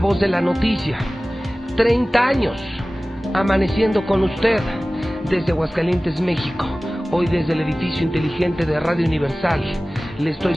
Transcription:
0.00 0.08 A3 medium
0.00 0.11 D4 medium
0.00 0.12 D#4 medium
0.00 0.13 G4 medium
0.00 3.20 C5 medium
0.08 0.25 A#1 loud
0.08 3.18 A3 medium
0.08 3.18 C4 medium
0.08 3.19 D4 medium
0.08 3.21 D4 medium
0.08 3.19 F4 loud
0.08 10.55 A5 medium
0.08 3.21 A#5 loud
0.08 kick loud
0.08 closed hi-hat medium
0.08 cabasa soft
0.34 0.87 C4 loud
0.34 closed hi-hat soft
0.34 cabasa soft
0.55 0.70 D2 loud
0.55 closed hi-hat medium
0.79 0.93 A#1 loud
0.79 closed hi-hat medium
0.79 cabasa medium
1.00 snare loud
1.00 closed hi-hat medium
1.00 cabasa soft
1.24 1.38 A#1 medium
1.24 closed hi-hat soft
1.24 cabasa soft
1.44 kick medium
1.44 closed hi-hat medium
1.68 1.83 A#1 medium
1.68 closed hi-hat medium
1.68 cabasa medium
1.89 kick loud
1.89 closed hi-hat medium
1.89 cabasa soft
2.13 2.67 G3 loud
2.13 closed hi-hat soft
2.13 cabasa soft
2.34 3.25 A#1 medium
2.34 kick loud
2.34 closed hi-hat medium
2.58 closed hi-hat medium
2.58 cabasa medium
2.79 snare loud
2.79 closed hi-hat medium
2.79 cabasa soft
3.03 closed hi-hat soft
3.03 cabasa soft
3.23 3.39 A1 medium
3.23 3.63 G3 medium
3.23 3.63 A3 medium
3.23 3.64 C4 medium
3.23 3.64 D#4 medium
3.23 10.55 F4 medium
3.23 7.23 D#5 medium
3.23 5.02 G5 medium
3.23 closed hi-hat loud
3.47 3.62 C2 medium
3.47 closed hi-hat medium
3.47 cabasa medium
3.67 3.83 A1 loud
3.67 6.76 G3 medium
3.67 4.33 G3 loud
3.67 6.77 A3 medium
3.67 6.77 C4 medium
3.67 6.78 D#4 loud
3.67 kick loud
3.67 closed hi-hat medium
3.67 cabasa soft
3.92 closed hi-hat soft
3.92 cabasa soft
4.13 4.28 C2 loud
4.13 snare medium
4.13 closed hi-hat medium
4.37 4.51 A1 medium
4.37 4.90 F3 medium
4.37 closed hi-hat medium
4.37 cabasa medium
4.58 snare loud
4.58 closed hi-hat medium
4.58 cabasa soft
4.81 4.96 A1 medium
4.81 closed hi-hat soft
4.81 cabasa soft
5.02 5.18 F3 medium
5.02 7.24 F5 medium
5.02 kick medium
5.02 closed hi-hat medium
5.26 5.40 A1 medium
5.26 5.40 F3 medium
5.26 closed hi-hat medium
5.26 cabasa medium
5.47 kick loud
5.47 closed hi-hat medium
5.47 cabasa soft
5.72 closed hi-hat soft
5.72 cabasa soft
5.92 kick loud
5.92 closed hi-hat medium
6.16 closed hi-hat medium
6.16 cabasa medium
6.37 snare loud
6.37 closed hi-hat medium
6.37 cabasa soft
6.61 6.75 C2 loud
6.61 closed hi-hat soft
6.61 cabasa soft
6.82 7.22 G3 medium
6.82 7.22 A3 medium
6.82 7.22 C4 medium
6.82 7.22 D#4 medium
6.82 closed hi-hat medium
7.05 closed hi-hat medium
7.05 cabasa medium
7.26 7.42 G1 loud
7.26 10.35 A#3 medium
7.26 10.55 A#3 medium
7.26 10.35 D4 medium
7.26 10.36 F4 medium
7.26 10.36 A4 loud
7.26 9.04 G5 medium
7.26 kick loud
7.26 closed hi-hat soft
7.26 cabasa soft
7.50 8.04 C4 loud
7.50 closed hi-hat soft
7.50 cabasa soft
7.71 7.86 A#1 loud
7.71 closed hi-hat medium
7.95 8.09 G1 medium
7.95 closed hi-hat medium
7.95 cabasa medium
8.17 snare loud
8.17 closed hi-hat medium
8.17 cabasa soft
8.40 8.54 G1 medium
8.40 closed hi-hat soft
8.40 cabasa soft
8.61 kick medium
8.61 closed hi-hat medium
8.85 8.99 G1 medium
8.85 closed hi-hat medium
8.85 cabasa medium
9.05 10.55 F5 medium
9.05 kick loud
9.05 closed hi-hat medium
9.05 cabasa soft
9.29 9.83 G3 loud
9.29 closed hi-hat soft
9.29 cabasa soft
9.51 10.06 G1 medium
9.51 kick loud
9.51 closed hi-hat medium
9.74 closed hi-hat medium
9.74 cabasa medium
9.96 snare loud
9.96 closed hi-hat medium
9.96 cabasa soft
10.19 closed hi-hat soft
10.19 cabasa soft
10.40 10.55 G1 medium
10.40 10.55 G3 loud
10.40 10.55 A#3 medium
10.40 10.55 D4 medium
10.40 10.55 F4 medium
10.40 10.55 A4 medium
10.40 closed hi-hat medium

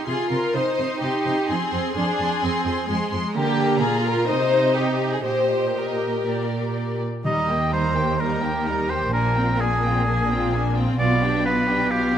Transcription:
0.07 0.15 C3 soft
0.07 0.55 F4 soft
0.07 0.31 G#4 soft
0.07 0.29 C6 soft
0.30 0.39 C3 soft
0.30 0.55 A#4 soft
0.30 0.53 C6 soft
0.54 0.63 C3 soft
0.54 1.49 D#4 soft
0.54 1.02 C5 medium
0.54 0.75 C6 soft
0.77 0.86 C3 soft
0.77 1.00 C6 soft
1.01 1.10 C3 soft
1.01 1.48 G4 soft
1.01 1.23 C6 soft
1.25 1.34 C3 soft
1.25 1.47 C6 soft
1.48 1.57 F2 soft
1.48 1.96 C4 soft
1.48 1.95 G#4 soft
1.48 1.70 C6 soft
1.71 1.80 F2 soft
1.71 1.94 C6 soft
1.95 2.04 F2 soft
1.95 2.42 D4 soft
1.95 3.10 G#4 medium
1.95 2.18 C6 soft
2.19 2.27 F2 soft
2.19 2.41 C6 soft
2.42 2.51 F2 medium
2.42 2.89 C4 soft
2.42 2.65 C6 soft
2.66 2.74 F2 soft
2.66 2.88 C6 soft
2.89 2.97 F2 soft
2.89 3.35 G#3 soft
2.89 3.12 C6 soft
3.12 3.21 F2 soft
3.12 3.36 C6 soft
3.35 3.79 D3 soft
3.35 3.82 A#3 soft
3.35 3.79 G4 medium
3.35 4.25 A#5 soft
3.82 4.29 A#2 soft
3.82 4.29 F4 medium
3.82 4.06 G#4 medium
4.06 4.29 A#4 medium
4.27 5.25 C3 soft
4.27 5.23 D#4 medium
4.27 4.76 C5 medium
4.27 4.75 D#5 soft
4.75 5.12 G4 soft
4.75 5.24 D#5 soft
5.13 5.25 G#4 soft
5.25 6.24 A#2 soft
5.25 6.97 G4 soft
5.25 5.74 C5 soft
5.25 5.75 D#5 soft
5.75 7.00 A#4 soft
5.75 6.25 D#5 soft
6.26 7.03 A#2 soft
6.26 7.03 D5 soft
7.24 9.09 D#2 soft
7.24 7.92 D#3 soft
7.24 7.47 G3 soft
7.24 7.47 D#4 soft
7.24 7.69 D#5 medium
7.24 7.47 A#5 soft
7.48 7.72 A#3 soft
7.48 7.72 G4 soft
7.48 7.73 G5 soft
7.72 7.96 G3 soft
7.72 7.96 D#4 soft
7.72 8.22 C5 soft
7.72 7.96 A#5 soft
7.95 8.19 A#3 soft
7.95 8.19 G4 soft
7.95 8.20 G5 soft
8.19 8.42 G3 soft
8.19 8.41 D#4 soft
8.19 8.92 A#4 soft
8.19 8.41 A#5 soft
8.43 8.66 A#3 soft
8.43 8.66 G4 soft
8.43 8.67 G5 soft
8.65 8.90 G3 soft
8.65 8.89 D#4 soft
8.65 8.90 A#5 soft
8.90 9.12 A#3 soft
8.90 9.13 G4 soft
8.90 9.13 C5 soft
8.90 9.13 G5 soft
9.13 10.96 A#1 soft
9.13 10.96 A#2 soft
9.13 9.35 A#3 soft
9.13 9.35 D4 soft
9.13 9.62 A#4 medium
9.13 9.35 G#5 soft
9.36 9.60 C4 soft
9.36 9.60 F4 soft
9.36 9.60 G5 soft
9.60 9.84 A#3 soft
9.60 9.84 D4 soft
9.60 10.77 G#4 soft
9.60 9.84 G#5 soft
9.83 10.07 C4 soft
9.83 10.07 F4 soft
9.83 10.07 G5 soft
10.07 10.29 A#3 soft
10.07 10.29 D4 soft
10.07 10.29 G#5 soft
10.30 10.54 C4 soft
10.30 10.54 F4 soft
10.30 10.54 G5 soft
10.53 10.77 A#3 soft
10.53 10.77 D4 soft
10.53 10.77 G#5 soft
10.76 11.00 C4 soft
10.76 10.99 F4 soft
10.76 10.99 G5 soft
10.99 12.18 B1 soft
10.99 12.18 B2 soft
10.99 11.21 B3 soft
10.99 11.21 F4 soft
10.99 11.42 D5 medium
10.99 11.21 F5 soft
11.23 11.46 D4 soft
11.23 11.46 G4 soft
11.23 11.46 G5 soft
11.45 11.70 B3 soft
11.45 11.69 F4 soft
11.45 11.93 B4 medium
11.45 11.69 F5 soft
11.69 11.92 D4 soft
11.69 11.92 G4 soft
11.69 11.92 G5 soft
11.91 12.14 B3 soft
11.91 12.13 F4 soft
11.91 12.18 G4 medium
11.91 12.14 F5 soft

